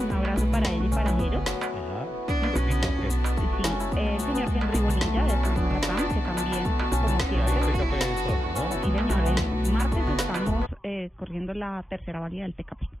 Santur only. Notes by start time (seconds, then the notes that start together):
Already playing: A3 C#4 E4 F#4
0.00 B3
0.65 A3
0.80 F#4
0.92 C#4
1.07 E4
1.19 B3
1.46 F#3
1.62 B3
2.28 B3
2.56 F#4
2.71 B3
3.37 A3
3.53 F#4
3.65 C#4
3.80 E4
3.92 B3
4.20 F#4
4.35 B3
5.01 A3
5.17 F#4
5.29 C#4
5.45 E4
5.56 B3
5.84 F#4
5.99 B3
6.65 A3
6.81 F#4
6.93 C#4
7.08 E4
7.20 B3
7.47 F#4
7.62 B3
8.28 A3
8.44 F#4
8.55 C#4
8.71 E4
8.83 B3
9.10 F#4
9.26 B3
9.92 A3
10.07 F#4
10.19 B4
10.35 B4
10.47 A3
10.62 B3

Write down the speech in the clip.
Un abrazo para ella y para Jero. Ajá. Un besito a Ger. Sí, el señor Henry Bonilla de F1 Latam, que también, como Que siempre... ahí TKP pronto, ¿no? Sí, señor, el martes estamos eh, corriendo la tercera válida del TKP.